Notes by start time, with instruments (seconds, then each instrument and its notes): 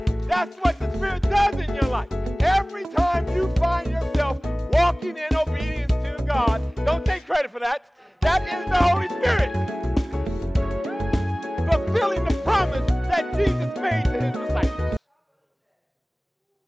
Already playing: grand piano A3 F#4 G#4 E5
0.07 fm bass A1, kick, closed hi-hat
0.23 closed hi-hat
0.36 clean electric guitar A3, closed hi-hat
0.52 closed hi-hat
0.65 kick, snare
0.80 fm bass C#2, grand piano A3 F#4 G#4 E5, closed hi-hat
0.94 fm bass E1, clean electric guitar A3, open hi-hat
1.10 fm bass F1, closed hi-hat
1.23 fm bass F#1, grand piano A3 F#4 G#4 E5, kick, closed hi-hat
1.39 muted clean electric guitar stroke, closed hi-hat
1.52 fm bass F#1, clean electric guitar C#4, closed hi-hat
1.68 grand piano A3 F#4 G#4 E5, clean electric guitar A3, closed hi-hat
1.82 fm bass A1, clean electric guitar A3, kick, snare
1.97 muted clean electric guitar stroke, closed hi-hat
2.11 fm bass F#1, grand piano A3 F#4 G#4 E5, closed hi-hat
2.26 clean electric guitar B3, closed hi-hat
2.40 fm bass A1, clean electric guitar C#4, kick, closed hi-hat
2.55 muted clean electric guitar stroke, closed hi-hat
2.69 closed hi-hat
2.85 clean electric guitar E4, closed hi-hat
2.98 clean electric guitar C#4, kick, snare
3.14 fm bass C#2, grand piano A3 F#4 G#4 E5, closed hi-hat
3.27 fm bass B1, grand piano B3 D#4 A4 C#5, muted clean electric guitar stroke, open hi-hat
3.43 fm bass A#1, clean electric guitar C#4, closed hi-hat
3.56 fm bass B1, clean electric guitar B3, kick, closed hi-hat
3.72 muted clean electric guitar stroke, closed hi-hat
3.85 fm bass B1, clean electric guitar A3, closed hi-hat
4.01 grand piano B3 D#4 A4 C#5, closed hi-hat
4.15 fm bass C#2, muted clean electric guitar stroke, kick, snare
4.30 clean electric guitar C#4, closed hi-hat
4.44 fm bass A1, grand piano B3 D#4 A4 D#5, clean electric guitar B3, closed hi-hat
4.59 closed hi-hat
4.73 fm bass B1, kick, closed hi-hat
4.89 closed hi-hat
5.02 clean electric guitar A3, closed hi-hat
5.17 closed hi-hat
5.31 kick, snare
5.47 fm bass D#2, grand piano B3 D#4 A4 D#5, closed hi-hat
5.60 fm bass A1, clean electric guitar A3, open hi-hat
5.76 fm bass A#1, closed hi-hat
5.89 fm bass B1, grand piano B3 D#4 A4 D#5, kick, closed hi-hat
6.05 muted clean electric guitar stroke, closed hi-hat
6.18 fm bass B1, clean electric guitar C#4, closed hi-hat
6.34 clean electric guitar A3, grand piano B3 D#4 A4 D#5, closed hi-hat
6.47 fm bass C#2, clean electric guitar B3, kick, snare
6.63 muted clean electric guitar stroke, closed hi-hat
6.77 fm bass B1, grand piano B3 D#4 A4 B4, closed hi-hat
6.92 clean electric guitar B3, closed hi-hat
7.06 kick, crash
8.22 fm bass F#1, analog synth pad F#3 A3 C#4 E4 F#4, grand piano A3 E4 F#4 G#4 C#5, clean electric guitar F#4, analog synth lead G#5, kick, closed hi-hat
8.38 muted clean electric guitar stroke, closed hi-hat
8.51 grand piano A3 E4 F#4 G#4 C#5, clean electric guitar E4, closed hi-hat
8.67 fm bass F#1, closed hi-hat
8.80 fm bass F#2, analog synth lead A5, muted clean electric guitar stroke, kick, snare
8.96 clean electric guitar C#4, closed hi-hat
9.10 grand piano A3 E4 F#4 G#4 C#5, clean electric guitar B3, closed hi-hat
9.25 fm bass E2, analog synth lead G#5, closed hi-hat
9.39 grand piano A3 E4 F#4 G#4 C#5, kick, closed hi-hat
9.54 fm bass F#2, closed hi-hat
9.68 grand piano A3 E4 F#4 G#4 E5, clean electric guitar A3, closed hi-hat
9.83 fm bass B1, closed hi-hat
9.97 kick, snare
10.13 fm bass C#2, grand piano A3 E4 F#4 G#4 C#5, closed hi-hat
10.26 fm bass E1, clean electric guitar A3, open hi-hat
10.42 fm bass F1, closed hi-hat
10.55 fm bass F#1, grand piano A3 E4 F#4 G#4 E5, analog synth pad F#4, analog synth lead C#5, kick, closed hi-hat
10.71 muted clean electric guitar stroke, closed hi-hat
10.84 grand piano A3 E4 F#4 G#4 C#5, clean electric guitar C#4, analog synth lead G#5, closed hi-hat
11.00 fm bass F#1, clean electric guitar A3, closed hi-hat
11.13 fm bass F#2, clean electric guitar A3, kick, snare
11.29 muted clean electric guitar stroke, closed hi-hat
11.43 grand piano A3 E4 F#4 G#4 C#5, closed hi-hat
11.58 fm bass E2, clean electric guitar B3, closed hi-hat
11.72 grand piano A3 E4 F#4 G#4 D#5, clean electric guitar C#4, analog synth lead C#5, kick, closed hi-hat
11.87 fm bass F#2, muted clean electric guitar stroke, closed hi-hat
12.01 grand piano A3 E4 F#4 G#4 C#5, closed hi-hat
12.16 fm bass B1, clean electric guitar E4, closed hi-hat
12.30 clean electric guitar C#4, kick, snare
12.45 fm bass C#2, grand piano A3 E4 F#4 G#4 B4, closed hi-hat
12.59 fm bass B1, analog synth pad A3 B3 D#4, grand piano B3 D#4 F#4 A4 C#5, analog synth lead D#5, muted clean electric guitar stroke, open hi-hat
12.75 fm bass A#1, clean electric guitar C#4, closed hi-hat
12.88 fm bass B1, clean electric guitar B3, analog synth lead F#5, kick, closed hi-hat
13.04 muted clean electric guitar stroke, closed hi-hat
13.17 grand piano B3 D#4 F#4 A4 D#5, clean electric guitar D#4, closed hi-hat
13.33 fm bass B1, analog synth lead D#5, closed hi-hat
13.46 fm bass B2, muted clean electric guitar stroke, kick, snare
13.62 clean electric guitar C#4, closed hi-hat
13.75 grand piano B3 D#4 F#4 A4 C#5, clean electric guitar B3, analog synth lead F#5, closed hi-hat
13.91 fm bass A2, closed hi-hat
14.05 fm bass B2, grand piano B3 D#4 F#4 A4 C#5, kick, closed hi-hat
14.20 fm bass B2, closed hi-hat
14.34 clean electric guitar A3, grand piano B3 D#4 F#4 A4 C#5, analog synth lead D#5, closed hi-hat
14.49 fm bass C#2, closed hi-hat
14.63 analog synth lead D#5, kick, snare
14.78 fm bass D#2, grand piano B3 D#4 F#4 A4 B4, closed hi-hat
14.92 fm bass A1, clean electric guitar A3, open hi-hat